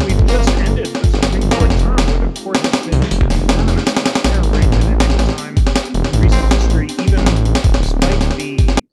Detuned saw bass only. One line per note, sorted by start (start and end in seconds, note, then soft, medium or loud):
0.09 0.65 G1 loud
0.66 0.75 G1 medium
1.14 1.40 G1 medium
1.42 1.50 G1 medium
1.60 2.16 F1 loud
2.17 2.26 F1 medium
2.92 3.01 C2 loud
3.11 3.66 F1 loud
3.68 3.77 F1 medium
4.24 4.42 A#1 medium
4.43 4.60 G#1 medium
4.62 5.17 A1 loud
5.19 5.28 A1 medium
5.94 6.03 E1 loud
6.13 6.68 A1 loud
6.70 6.79 A1 medium
7.17 7.44 A1 loud
7.45 7.54 A1 medium
7.64 8.19 D1 loud
8.21 8.30 D1 medium